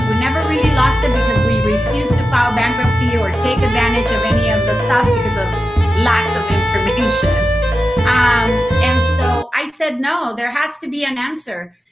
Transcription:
Already playing: upright bass E2, violin A4
0.38 violin G#4, tombak tek, frame drum
0.56 violin B4
0.63 upright bass A1, violin A4, frame drum, tombak dum
1.02 violin B4
1.12 violin C5, tombak tek, frame drum
1.36 upright bass A1, frame drum, tombak dum
1.64 violin D5
1.86 violin B4, tombak tek, frame drum
2.03 violin B4
2.10 upright bass A1, violin A4, frame drum, tombak dum
2.59 tombak tek, frame drum
2.82 upright bass E2, frame drum, tombak dum
3.08 tombak tek
3.20 tombak ka
3.32 violin G#4, tombak tek, frame drum
3.45 tombak ka
3.57 upright bass A1, violin A4, tombak dum
3.96 violin B4
4.06 violin C5, tombak tek
4.30 upright bass A1, violin D5, tombak dum
4.68 violin C5
4.79 violin B4, tombak tek
5.03 upright bass A1, violin A4, tombak dum
5.52 violin G#4, tombak tek
5.76 upright bass E2, tombak dum
5.80 violin A4
5.84 violin G#4
5.91 violin A4
6.25 violin G#4, tombak tek
6.50 upright bass A1, violin A4, tombak dum
6.88 violin B4
6.99 violin C5, tombak tek
7.23 upright bass A1, violin D5, tombak dum
7.62 violin C5
7.72 violin B4, tombak tek
7.92 violin B4
7.97 upright bass A1, violin A4, tombak dum
8.45 violin B4, tombak tek
8.70 upright bass E2, violin C5, tombak dum
8.96 tombak tek
9.09 tombak ka
9.21 violin G#4, tombak tek
9.34 tombak ka

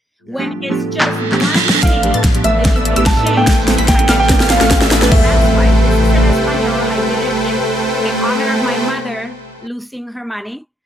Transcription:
0.19 analog synth pad A2 G3 B3 F4 A4
0.38 synth keys F3 A3 B3 D4 G4
0.69 synth keys F3 A3 B3 D4 G4
0.99 synth keys E3 A3 B3 D4 A4, analog synth pad E3 D4, clap, reverse cymbal
1.31 synth keys E3 A3 B3 D4 G4, clap
1.42 snare
1.55 snare
1.69 synth keys E3 A3, snare
1.73 synth keys B3 D4 A4
1.82 sub bass A1, analog synth pad F3 A3 B3 G4, supersaw synth A3 A4 B4 D5 F5, grand piano F5, synth pluck F6, kick, snare, closed hi-hat, riser
2.02 synth keys F3 A3 B3 D4 G4, closed hi-hat
2.14 sub bass A2, supersaw synth A3 A4 B4 D5 A5, synth pluck A6, closed hi-hat
2.24 kick, snare, closed hi-hat
2.34 synth keys F3 A3 B3 D4 G4, closed hi-hat
2.44 sub bass A1, supersaw synth A3 A4 B4 D5 E5, grand piano E5, synth pluck E6, closed hi-hat
2.64 analog synth pad D3 E4, synth keys E3 A3 B3 D4 A4, kick, snare, closed hi-hat
2.75 sub bass A1, supersaw synth A3 A4 B4 D5 E5, synth pluck E6
2.85 closed hi-hat
2.95 sub bass A1, synth keys E3 A3 B3 D4 G4, supersaw synth A3 A4 B4 D5 E5, synth pluck E6, closed hi-hat
3.06 grand piano A5, kick, snare, closed hi-hat
3.17 sub bass A2, supersaw synth A3 A4 B4 D5 E5, synth pluck E6
3.27 closed hi-hat
3.36 synth keys E3 A3 B3 D4 A4, grand piano G5
3.47 sub bass A1, analog synth pad C3 G4, supersaw synth A3 A4 B4 C5 G5, synth pluck G6, kick, snare, closed hi-hat
3.67 synth keys G3 B3 C4 E4 A4, snare, closed hi-hat
3.78 sub bass A1, supersaw synth A3 A4 B4 C5 B5, synth pluck B6, closed hi-hat
3.88 grand piano G5, kick, snare, closed hi-hat
3.98 synth keys G3 B3 C4 E4 A4, closed hi-hat
4.09 sub bass A1, supersaw synth A3 A4 B4 D5 F5, synth pluck F6, snare, closed hi-hat
4.19 grand piano G5
4.28 analog synth pad D3 F4, synth keys A3 B3 D4 F4 B4, kick, snare, closed hi-hat
4.40 sub bass A1, supersaw synth A3 A4 B4 D5 F5, synth pluck F6, snare
4.50 grand piano F5, snare, closed hi-hat
4.60 sub bass A1, synth keys A3 B3 D4 F4 A4, supersaw synth A3 A4 B4 D5 F5, synth pluck F6, snare, closed hi-hat
4.71 kick, snare, closed hi-hat
4.81 sub bass A1, supersaw synth A3 A4 B4 D5 E5, synth pluck E6, snare
4.91 snare, closed hi-hat
5.01 synth keys A3 B3 D4 F4 B4, snare
5.09 sub bass A1, analog synth pad C3 A3 G4, synth keys G3 C4, supersaw synth A3 A4 B4 C5 G5, grand piano E5, synth pluck G6, kick, crash, impact
5.15 synth keys A4

